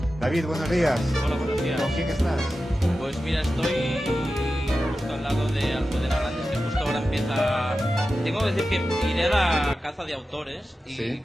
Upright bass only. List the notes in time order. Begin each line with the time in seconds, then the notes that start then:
0.63 A#1
0.94 C2
1.25 D2
1.55 C2
1.74 muted upright bass stroke
1.87 D2
1.97 C2
2.08 G#1
2.18 D#2
2.49 C#2
2.60 B1
2.70 G#1
2.81 F2
2.99 muted upright bass stroke
3.11 D#2
3.42 D2
3.52 C2
3.63 A#1
3.74 C2
3.94 muted upright bass stroke
4.05 A#1
4.36 C#2
4.66 B1
4.98 A#1
5.29 G#1
5.60 B1
5.80 muted upright bass stroke
5.91 C#2
6.21 D#2
6.52 A#2
6.74 muted upright bass stroke
6.84 B2
6.94 A2
7.04 F#2
7.14 A2
7.46 F#2
7.77 G#2
8.09 A#2
8.39 G2
8.69 F2
9.00 D#2
9.31 D2
9.62 C2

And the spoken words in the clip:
David, buenos días. Hola, buenos días. ¿Con quién estás? Pues mira, estoy justo al lado de Almudena Grandes, que justo ahora empieza... Tengo que decir que iré a la caza de autores y Sí.